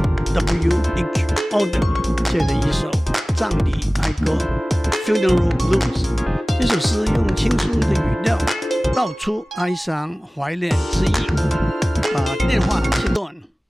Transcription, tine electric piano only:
0.00 0.69 D4 medium
0.00 0.69 F4 medium
0.00 0.69 G4 medium
0.00 0.69 A4 medium
0.00 0.69 A#4 loud
0.71 0.82 D4 medium
0.71 0.82 E4 medium
0.71 0.82 F4 medium
0.71 0.82 A4 medium
0.71 0.82 C5 medium
0.84 1.13 D4 medium
0.84 1.13 E4 medium
0.84 1.13 F4 medium
0.84 1.13 A4 medium
0.84 1.13 C5 loud
1.15 1.27 D4 medium
1.15 1.27 E4 medium
1.15 1.27 F4 medium
1.15 1.27 A4 medium
1.15 1.27 C5 medium
1.29 1.37 D4 medium
1.29 1.37 E4 medium
1.29 1.37 F4 medium
1.29 1.37 A4 medium
1.29 1.37 C5 medium
1.51 1.67 D4 medium
1.51 1.67 E4 medium
1.51 1.67 F4 medium
1.51 1.67 A4 medium
1.51 1.67 C5 medium
1.73 2.46 C#4 loud
1.73 2.46 F4 medium
1.73 2.46 G#4 medium
1.73 2.46 A#4 medium
1.73 2.46 C5 loud
2.48 2.60 C#4 medium
2.48 2.60 F4 medium
2.48 2.60 G#4 medium
2.48 2.60 A#4 medium
2.48 2.60 C#5 medium
2.62 2.69 C#4 medium
2.62 2.69 F4 medium
2.62 2.69 G#4 medium
2.62 2.69 A#4 medium
2.62 2.69 C#5 medium
2.71 2.84 D#4 medium
2.71 2.84 F4 medium
2.71 2.84 G4 medium
2.71 2.84 G#4 medium
2.71 2.84 C5 loud
3.06 3.15 D#4 medium
3.06 3.15 F4 medium
3.06 3.15 G4 medium
3.06 3.15 G#4 medium
3.06 3.15 C5 loud
3.37 3.49 D#4 medium
3.37 3.49 F4 medium
3.37 3.49 G4 medium
3.37 3.49 G#4 medium
3.37 3.49 C5 loud
3.51 3.67 D4 medium
3.51 3.67 F4 medium
3.51 3.67 G4 medium
3.51 3.67 A4 medium
3.51 3.67 A#4 medium
4.26 4.38 D4 medium
4.26 4.38 E4 medium
4.26 4.38 F4 medium
4.26 4.38 A4 medium
4.26 4.38 C5 loud
4.40 4.69 D4 medium
4.40 4.69 E4 medium
4.40 4.69 F4 medium
4.40 4.69 A4 medium
4.40 4.69 C5 medium
4.71 4.82 D4 medium
4.71 4.82 E4 medium
4.71 4.82 F4 medium
4.71 4.82 A4 medium
4.71 4.82 C5 medium
4.84 4.93 D4 medium
4.84 4.93 E4 medium
4.84 4.93 F4 medium
4.84 4.93 A4 medium
4.84 4.93 C5 medium
5.07 5.22 D4 medium
5.07 5.22 E4 medium
5.07 5.22 F4 medium
5.07 5.22 A4 medium
5.07 5.22 C5 medium
5.29 6.02 C4 loud
5.29 6.02 C#4 loud
5.29 6.02 F4 medium
5.29 6.02 G#4 medium
5.29 6.02 A#4 medium
6.04 6.16 C#4 medium
6.04 6.16 F4 medium
6.04 6.16 G#4 medium
6.04 6.16 A#4 medium
6.04 6.16 C#5 medium
6.18 6.25 C#4 medium
6.18 6.25 F4 medium
6.18 6.25 G#4 medium
6.18 6.25 A#4 medium
6.18 6.25 C#5 medium
6.26 6.39 D#4 medium
6.26 6.39 F4 medium
6.26 6.39 G4 medium
6.26 6.39 G#4 medium
6.26 6.39 C5 loud
6.48 6.81 D#4 medium
6.48 6.81 F4 medium
6.48 6.81 G4 medium
6.48 6.81 G#4 medium
6.48 6.81 C5 medium
6.84 7.03 D#4 medium
6.84 7.03 F4 medium
6.84 7.03 G4 medium
6.84 7.03 G#4 medium
6.84 7.03 C5 loud
7.06 7.80 D4 medium
7.06 7.80 F4 medium
7.06 7.80 G4 medium
7.06 7.80 A4 medium
7.06 7.80 A#4 loud
7.82 7.93 D4 medium
7.82 7.93 E4 medium
7.82 7.93 F4 medium
7.82 7.93 A4 medium
7.82 7.93 C5 medium
7.95 8.24 D4 medium
7.95 8.24 E4 medium
7.95 8.24 F4 medium
7.95 8.24 A4 medium
7.95 8.24 C5 medium
8.26 8.38 D4 medium
8.26 8.38 E4 medium
8.26 8.38 F4 medium
8.26 8.38 A4 medium
8.26 8.38 C5 medium
8.40 8.48 D4 medium
8.40 8.48 E4 medium
8.40 8.48 F4 medium
8.40 8.48 A4 medium
8.40 8.48 C5 medium
8.62 8.78 D4 medium
8.62 8.78 E4 medium
8.62 8.78 F4 medium
8.62 8.78 A4 medium
8.62 8.78 C5 medium
8.84 8.93 C#4 loud
8.84 8.93 F4 medium
8.84 8.93 G#4 medium
8.84 8.93 A#4 medium
8.84 8.93 C5 loud
10.71 11.34 D4 loud
10.71 11.34 F4 medium
10.71 11.34 G4 loud
10.71 11.34 A4 medium
10.71 11.34 A#4 loud
11.37 11.49 D4 medium
11.37 11.49 E4 medium
11.37 11.49 F4 medium
11.37 11.49 A4 medium
11.37 11.49 C5 loud
11.51 11.80 D4 medium
11.51 11.80 E4 medium
11.51 11.80 F4 medium
11.51 11.80 A4 medium
11.51 11.80 C5 loud
11.82 11.93 D4 medium
11.82 11.93 E4 medium
11.82 11.93 F4 medium
11.82 11.93 A4 medium
11.82 11.93 C5 medium
11.95 12.04 D4 medium
11.95 12.04 E4 medium
11.95 12.04 F4 medium
11.95 12.04 A4 medium
11.95 12.04 C5 medium
12.18 12.33 D4 medium
12.18 12.33 E4 medium
12.18 12.33 F4 medium
12.18 12.33 A4 medium
12.18 12.33 C5 medium
12.40 13.13 C4 loud
12.40 13.13 C#4 loud
12.40 13.13 F4 medium
12.40 13.13 G#4 medium
12.40 13.13 A#4 medium

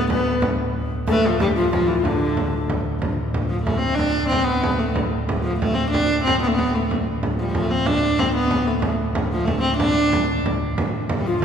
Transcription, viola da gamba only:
0.10 0.44 B3 medium
1.10 1.29 A3 loud
1.27 1.40 F3 medium
1.41 1.48 G3 medium
1.56 1.71 F3 medium
1.72 1.89 F3 medium
1.87 2.02 E3 medium
2.02 2.64 D3 medium
3.49 3.62 F3 medium
3.63 3.79 A3 medium
3.78 3.96 C4 medium
3.94 4.28 D4 loud
4.29 4.45 C4 medium
4.44 4.80 B3 medium
4.78 4.95 A3 medium
5.43 5.59 F3 medium
5.60 5.75 A3 medium
5.74 5.89 C4 medium
5.90 6.22 D4 loud
6.23 6.39 C4 medium
6.41 6.48 B3 medium
6.47 6.55 A3 medium
6.54 6.76 B3 medium
6.75 6.90 A3 medium
7.39 7.43 F3 medium
7.39 7.51 G3 medium
7.49 7.59 F3 medium
7.58 7.72 A3 medium
7.70 7.88 C4 medium
7.86 8.20 D4 loud
8.19 8.34 C4 medium
8.35 8.69 B3 medium
8.67 8.84 A3 medium
9.31 9.46 F3 medium
9.45 9.60 A3 medium
9.61 9.76 C4 medium
9.77 10.39 D4 loud
11.20 11.27 G3 medium
11.26 11.41 F3 medium

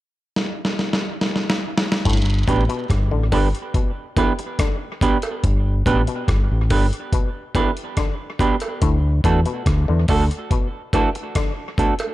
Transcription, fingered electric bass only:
2.06 2.43 G1 loud
2.48 2.67 A1 medium
2.90 3.09 G1 loud
3.13 3.30 A1 medium
3.33 3.52 G1 medium
5.44 5.81 G1 medium
5.87 6.05 A1 medium
6.29 6.48 G1 medium
6.51 6.69 A1 loud
6.71 6.90 G1 medium
8.82 9.20 D2 loud
9.25 9.44 E2 medium
9.67 9.86 D2 medium
9.89 10.07 E2 medium
10.09 10.28 D2 loud

